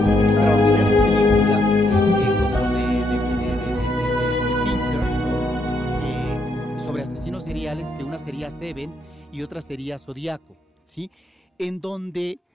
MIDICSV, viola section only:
0, 0, Header, 1, 2, 480
1, 0, Start_track
1, 0, Tempo, 618557
1, 46, Time_signature, 4, 2, 24, 8
1, 9592, End_track
2, 0, Start_track
2, 0, Title_t, "Viola section"
2, 0, Program_c, 0, 48
2, 48, Note_on_c, 0, 68, 106
2, 1458, Note_off_c, 0, 68, 0
2, 1488, Note_on_c, 0, 67, 106
2, 1967, Note_off_c, 0, 67, 0
2, 1969, Note_on_c, 0, 66, 80
2, 2924, Note_on_c, 0, 71, 113
2, 2928, Note_off_c, 0, 66, 0
2, 3866, Note_off_c, 0, 71, 0
2, 3887, Note_on_c, 0, 66, 85
2, 4827, Note_off_c, 0, 66, 0
2, 4848, Note_on_c, 0, 68, 85
2, 5327, Note_off_c, 0, 68, 0
2, 6046, Note_on_c, 0, 65, 64
2, 6269, Note_off_c, 0, 65, 0
2, 6296, Note_on_c, 0, 66, 60
2, 6771, Note_off_c, 0, 66, 0
2, 6776, Note_on_c, 0, 68, 62
2, 7009, Note_on_c, 0, 66, 59
2, 7011, Note_off_c, 0, 68, 0
2, 7727, Note_off_c, 0, 66, 0
2, 7727, Note_on_c, 0, 65, 47
2, 8197, Note_off_c, 0, 65, 0
2, 8211, Note_on_c, 0, 63, 39
2, 9409, Note_off_c, 0, 63, 0
2, 9592, End_track
0, 0, End_of_file